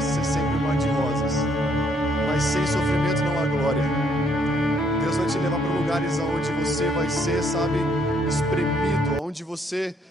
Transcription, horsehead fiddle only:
0, 0, Header, 1, 2, 480
1, 0, Start_track
1, 0, Tempo, 978793
1, 637, Time_signature, 4, 2, 24, 8
1, 1601, Tempo, 991736
1, 4468, End_track
2, 0, Start_track
2, 0, Title_t, "Horsehead fiddle"
2, 0, Program_c, 0, 110
2, 0, Note_on_c, 0, 61, 79
2, 640, Note_on_c, 0, 62, 89
2, 647, Note_off_c, 0, 61, 0
2, 1843, Note_off_c, 0, 62, 0
2, 1848, Note_on_c, 0, 61, 87
2, 2084, Note_on_c, 0, 62, 91
2, 2092, Note_off_c, 0, 61, 0
2, 2338, Note_on_c, 0, 64, 86
2, 2345, Note_off_c, 0, 62, 0
2, 2583, Note_on_c, 0, 61, 83
2, 2590, Note_off_c, 0, 64, 0
2, 3063, Note_on_c, 0, 62, 82
2, 3070, Note_off_c, 0, 61, 0
2, 3294, Note_off_c, 0, 62, 0
2, 3303, Note_on_c, 0, 62, 82
2, 3492, Note_on_c, 0, 65, 62
2, 3499, Note_off_c, 0, 62, 0
2, 3542, Note_on_c, 0, 64, 79
2, 3549, Note_off_c, 0, 65, 0
2, 4029, Note_on_c, 0, 62, 88
2, 4036, Note_off_c, 0, 64, 0
2, 4468, Note_off_c, 0, 62, 0
2, 4468, End_track
0, 0, End_of_file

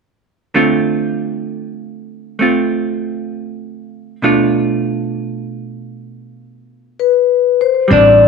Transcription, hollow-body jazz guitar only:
0, 0, Header, 1, 2, 480
1, 0, Start_track
1, 0, Tempo, 920245
1, 289, Time_signature, 4, 2, 24, 8
1, 4316, End_track
2, 0, Start_track
2, 0, Title_t, "Hollow-body jazz guitar"
2, 0, Program_c, 0, 26
2, 284, Note_on_c, 0, 50, 27
2, 286, Note_on_c, 0, 57, 30
2, 290, Note_on_c, 0, 60, 29
2, 291, Note_on_c, 0, 65, 30
2, 1240, Note_off_c, 0, 57, 0
2, 1247, Note_on_c, 0, 57, 26
2, 1251, Note_off_c, 0, 60, 0
2, 1257, Note_off_c, 0, 65, 0
2, 1257, Note_on_c, 0, 60, 27
2, 1263, Note_on_c, 0, 65, 28
2, 2203, Note_on_c, 0, 47, 30
2, 2204, Note_off_c, 0, 57, 0
2, 2205, Note_off_c, 0, 50, 0
2, 2206, Note_off_c, 0, 65, 0
2, 2209, Note_off_c, 0, 60, 0
2, 2209, Note_on_c, 0, 57, 31
2, 2212, Note_on_c, 0, 65, 37
2, 2213, Note_on_c, 0, 62, 32
2, 4107, Note_off_c, 0, 57, 0
2, 4109, Note_on_c, 0, 55, 37
2, 4121, Note_off_c, 0, 62, 0
2, 4122, Note_off_c, 0, 47, 0
2, 4123, Note_on_c, 0, 60, 40
2, 4127, Note_off_c, 0, 65, 0
2, 4133, Note_on_c, 0, 62, 44
2, 4316, Note_off_c, 0, 55, 0
2, 4316, Note_off_c, 0, 60, 0
2, 4316, Note_off_c, 0, 62, 0
2, 4316, End_track
0, 0, End_of_file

